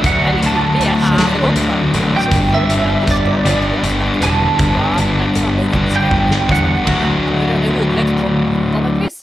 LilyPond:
<<
  \new Staff \with { instrumentName = "Clean electric guitar" } { \time 6/8 \key d \major \tempo 4. = 53 fis''8 a''2~ a''16 g''16~ | g''16 e''8. d''4 r8 a''8~ | a''4.~ a''16 g''8. fis''8 | r2. | }
  \new Staff \with { instrumentName = "Distorted electric guitar" } { \clef bass \time 6/8 \key d \major <d fis a d'>8 <d fis a d'>4 <d fis a d'>8 <d fis a d'>8 <d fis a d'>8 | <g, d g b d'>8 <g, d g b d'>4 <g, d g b d'>8 <g, d g b d'>8 <g, d g b d'>8 | <g, d g b d'>8 <g, d g b d'>4 <g, d g b d'>8 <g, d g b d'>8 <g, d g b d'>8 | <d fis a d' fis'>2. | }
  \new Staff \with { instrumentName = "Picked electric bass" } { \clef bass \time 6/8 \key d \major d,8 d,8 d,8 d,8 d,8 a,,8 | g,,8 g,,8 g,,8 g,,8 g,,8 e,,8 | g,,8 g,,8 g,,8 g,,8 g,,8 e,8 | d,2. | }
  \new DrumStaff \with { instrumentName = "Drums" } \drummode { \time 6/8 <hh bd>8 hh8 hh8 <hh sn>8 hh8 hh8 | <hh bd>8 hh8 <hh bd>8 hh8 hh8 hh8 | <hh bd>8 hh8 hh8 bd8 bd16 sn16 bd8 | <bd cymr>4. r4. | }
>>